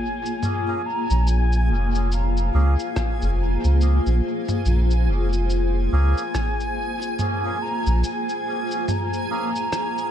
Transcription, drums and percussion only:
0.26 shaker
0.43 mid tom, shaker
1.10 shaker
1.27 shaker
1.53 shaker
1.95 shaker
2.12 shaker
2.37 shaker
2.79 shaker
2.96 kick, cross-stick, shaker
3.22 shaker
3.64 shaker
3.81 shaker
4.06 shaker
4.49 mid tom, shaker
4.66 shaker
4.91 shaker
5.33 shaker
5.50 shaker
6.18 shaker
6.35 kick, cross-stick, shaker
6.60 shaker
7.02 shaker
7.19 mid tom, shaker
7.87 shaker
8.04 shaker
8.29 shaker
8.71 shaker
8.88 mid tom, shaker
9.13 shaker
9.56 shaker
9.73 cross-stick, shaker
9.98 shaker

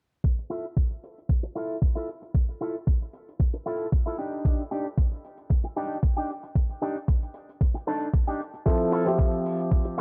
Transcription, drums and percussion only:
0.24 kick, closed hi-hat
0.38 closed hi-hat
0.65 closed hi-hat
0.77 kick, closed hi-hat
0.90 closed hi-hat
1.03 closed hi-hat
1.18 closed hi-hat
1.29 kick, closed hi-hat
1.43 closed hi-hat
1.56 closed hi-hat
1.70 closed hi-hat
1.82 kick, closed hi-hat
1.96 closed hi-hat
2.08 closed hi-hat
2.22 closed hi-hat
2.34 kick, closed hi-hat
2.48 closed hi-hat
2.74 closed hi-hat
2.87 kick, closed hi-hat
3.02 closed hi-hat
3.13 closed hi-hat
3.28 closed hi-hat
3.40 kick, closed hi-hat
3.53 closed hi-hat
3.67 closed hi-hat
3.81 closed hi-hat
3.92 kick, closed hi-hat
4.07 closed hi-hat
4.19 closed hi-hat
4.31 closed hi-hat
4.45 kick, closed hi-hat
4.59 closed hi-hat
4.85 closed hi-hat
4.98 kick, closed hi-hat
5.11 closed hi-hat
5.24 closed hi-hat
5.37 closed hi-hat
5.49 kick, closed hi-hat
5.64 closed hi-hat
5.77 closed hi-hat
5.91 closed hi-hat
6.03 kick, closed hi-hat
6.17 closed hi-hat
6.30 closed hi-hat
6.43 closed hi-hat
6.55 kick, closed hi-hat
6.69 closed hi-hat
6.96 closed hi-hat
7.08 kick, closed hi-hat
7.22 closed hi-hat
7.34 closed hi-hat
7.49 closed hi-hat
7.61 kick, closed hi-hat
7.76 closed hi-hat
7.87 closed hi-hat
8.00 closed hi-hat
8.14 kick, closed hi-hat
8.27 closed hi-hat
8.40 closed hi-hat
8.54 closed hi-hat
8.66 kick, closed hi-hat, cabasa
8.79 closed hi-hat
8.92 open hi-hat, cabasa
9.06 closed hi-hat, cabasa
9.19 kick, closed hi-hat, cabasa
9.33 closed hi-hat
9.46 open hi-hat, cabasa
9.59 closed hi-hat, cabasa
9.71 kick, closed hi-hat, cabasa
9.84 closed hi-hat

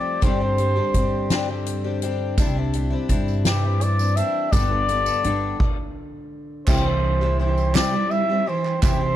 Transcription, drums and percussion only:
0.22 kick, closed hi-hat
0.58 closed hi-hat
0.94 kick, closed hi-hat
1.30 snare, closed hi-hat
1.66 closed hi-hat
2.02 closed hi-hat
2.37 kick, closed hi-hat, tambourine
2.73 closed hi-hat
3.09 kick, closed hi-hat, tambourine
3.28 tambourine
3.45 snare, closed hi-hat, tambourine
3.81 closed hi-hat, tambourine
3.99 tambourine
4.17 closed hi-hat, tambourine
4.53 kick, closed hi-hat, tambourine
4.88 closed hi-hat, tambourine
5.06 tambourine
5.24 closed hi-hat
5.60 kick, crash
6.67 kick, clap, crash, tambourine
7.03 ride
7.22 clap
7.39 ride
7.58 tambourine
7.75 snare, clap, ride, tambourine
8.11 ride, tambourine
8.47 ride
8.65 clap
8.82 kick, clap, ride, tambourine

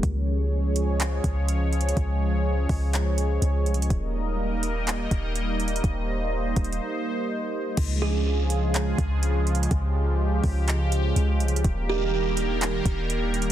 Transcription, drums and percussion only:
0.03 kick, closed hi-hat
0.76 closed hi-hat
1.00 clap, closed hi-hat
1.24 kick, closed hi-hat
1.48 closed hi-hat
1.73 closed hi-hat
1.81 closed hi-hat
1.89 closed hi-hat
1.97 kick, closed hi-hat
2.69 kick, open hi-hat
2.93 clap, closed hi-hat
3.18 closed hi-hat
3.42 closed hi-hat
3.66 closed hi-hat
3.74 closed hi-hat
3.82 closed hi-hat
3.90 kick, closed hi-hat
4.63 closed hi-hat
4.87 clap, closed hi-hat
5.11 kick, closed hi-hat
5.36 closed hi-hat
5.60 closed hi-hat
5.68 closed hi-hat
5.76 closed hi-hat
5.84 kick, closed hi-hat
6.56 kick, closed hi-hat, open hi-hat
6.64 closed hi-hat
6.72 closed hi-hat
7.77 kick, closed hi-hat, crash
8.50 closed hi-hat
8.74 clap, closed hi-hat
8.98 kick, closed hi-hat
9.23 closed hi-hat
9.47 closed hi-hat
9.55 closed hi-hat
9.63 closed hi-hat
9.71 kick, closed hi-hat
10.44 kick, open hi-hat
10.68 clap, closed hi-hat
10.92 closed hi-hat
11.16 closed hi-hat
11.40 closed hi-hat
11.48 closed hi-hat
11.56 closed hi-hat
11.64 kick, closed hi-hat
12.37 closed hi-hat
12.61 clap, closed hi-hat
12.85 kick, closed hi-hat
13.10 closed hi-hat
13.34 closed hi-hat
13.42 closed hi-hat

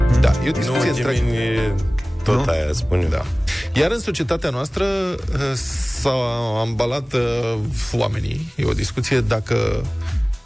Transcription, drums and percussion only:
0.14 cabasa
0.34 cabasa
0.55 cabasa
0.96 cabasa
1.16 kick, cabasa
1.78 cabasa
1.98 finger snap, cabasa
2.19 cabasa
2.60 cabasa
2.81 cabasa
3.43 cabasa
3.63 cabasa
3.84 cabasa
4.25 cabasa
4.45 kick, cabasa
5.07 cabasa
5.27 finger snap, cabasa
5.48 cabasa
5.89 cabasa

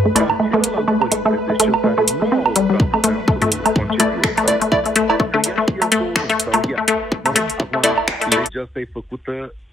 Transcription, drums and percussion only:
0.16 closed hi-hat
0.30 low woodblock
0.64 closed hi-hat
1.02 low woodblock
1.12 closed hi-hat
1.60 closed hi-hat
1.74 low woodblock
2.08 closed hi-hat
2.46 low woodblock
2.56 closed hi-hat
2.80 kick
2.94 low woodblock
3.04 closed hi-hat
3.28 kick
3.42 closed hi-hat, mid tom
3.52 closed hi-hat
3.66 closed hi-hat, low woodblock
3.76 kick, mid tom
4.00 closed hi-hat
4.24 finger snap, kick
4.37 closed hi-hat, low woodblock
4.48 closed hi-hat
4.62 closed hi-hat
4.72 kick
4.86 closed hi-hat
4.96 closed hi-hat
5.10 low woodblock
5.20 kick
5.44 closed hi-hat
5.68 kick
5.82 closed hi-hat, low woodblock
5.92 closed hi-hat
6.16 finger snap, kick
6.30 closed hi-hat
6.40 closed hi-hat
6.54 closed hi-hat, low woodblock
6.64 kick
6.88 closed hi-hat
7.12 kick
7.26 closed hi-hat, mid tom, low woodblock
7.36 closed hi-hat
7.50 closed hi-hat
7.60 kick, mid tom
7.84 closed hi-hat
7.98 low woodblock
8.08 finger snap, kick
8.22 closed hi-hat
8.32 closed hi-hat
8.46 closed hi-hat

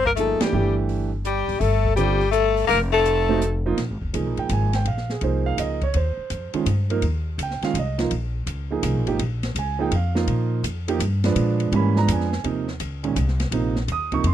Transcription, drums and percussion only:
0.05 kick
0.17 closed hi-hat
0.41 snare, ride
0.89 open hi-hat
1.25 closed hi-hat
1.49 open hi-hat
1.61 open hi-hat
1.85 kick
1.97 closed hi-hat
2.21 open hi-hat
2.33 closed hi-hat
2.57 open hi-hat
2.69 open hi-hat
3.05 closed hi-hat
3.42 closed hi-hat
3.78 snare, ride
4.01 kick
4.14 hi-hat pedal, ride
4.37 ride
4.49 hi-hat pedal, ride
4.73 snare, ride
4.85 ride
4.97 snare
5.10 snare
5.21 ride
5.58 hi-hat pedal, ride
5.81 kick, ride
5.94 ride
6.30 hi-hat pedal, ride
6.54 ride
6.66 hi-hat pedal, ride
6.90 ride
7.02 ride
7.39 hi-hat pedal, ride
7.51 snare
7.62 snare, ride
7.75 hi-hat pedal, ride
7.99 snare, ride
8.11 ride
8.47 hi-hat pedal, ride
8.83 hi-hat pedal, ride
9.07 ride
9.19 ride
9.43 snare, ride
9.56 hi-hat pedal, ride
9.92 ride
10.15 snare
10.28 ride
10.64 hi-hat pedal, ride
10.88 ride
11.00 hi-hat pedal, ride
11.24 snare, ride
11.36 ride
11.60 ride
11.72 ride
11.96 snare
12.08 hi-hat pedal, ride
12.20 snare
12.32 snare
12.44 ride
12.68 snare
12.80 hi-hat pedal, ride
13.04 ride
13.16 hi-hat pedal, ride
13.28 snare
13.40 snare, ride
13.52 ride
13.76 snare
13.88 hi-hat pedal, ride
14.12 kick, ride
14.24 ride

